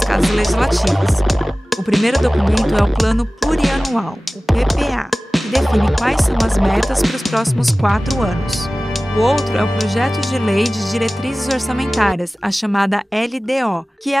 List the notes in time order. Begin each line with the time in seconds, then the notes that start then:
Already playing: G1
0.02 cross-stick, closed hi-hat
0.13 G1
0.23 snare
0.45 A#1, closed hi-hat
0.66 A#1
0.87 G2, closed hi-hat
1.08 G1, kick
1.30 kick, closed hi-hat
1.41 cross-stick
1.72 cross-stick, closed hi-hat
1.94 snare
2.15 D2, cross-stick, closed hi-hat
2.47 kick
2.57 G1, cross-stick, closed hi-hat
2.79 kick
3.00 kick, closed hi-hat
3.11 cross-stick
3.42 F1, cross-stick, closed hi-hat
3.64 snare
3.85 closed hi-hat
4.27 closed hi-hat
4.49 G1, kick
4.70 kick, closed hi-hat
4.81 cross-stick
5.13 cross-stick, closed hi-hat
5.34 snare
5.55 D2, cross-stick, closed hi-hat
5.88 kick
5.98 G1, cross-stick, closed hi-hat
6.19 kick
6.40 G1, kick, closed hi-hat
6.51 cross-stick
6.62 A#1
6.83 G1, cross-stick, closed hi-hat
7.04 snare
7.25 snare, closed hi-hat, high tom
7.37 closed hi-hat
7.47 mid tom
7.58 mid tom
7.68 closed hi-hat, mid tom
7.79 mid tom
7.89 G2 D3 A#3 G4 D5, impact
8.11 closed hi-hat
8.53 closed hi-hat
8.96 closed hi-hat
9.38 closed hi-hat
9.81 closed hi-hat
10.23 closed hi-hat
10.66 closed hi-hat
11.08 closed hi-hat
11.30 D2 D3 A3 F4 A4
11.51 closed hi-hat
11.93 closed hi-hat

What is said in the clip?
casas legislativas. O primeiro documento é o Plano Plurianual, o PPA, que define quais são as metas para os próximos quatro anos. O outro é o projeto de lei de diretrizes orçamentárias, a chamada LDO, que é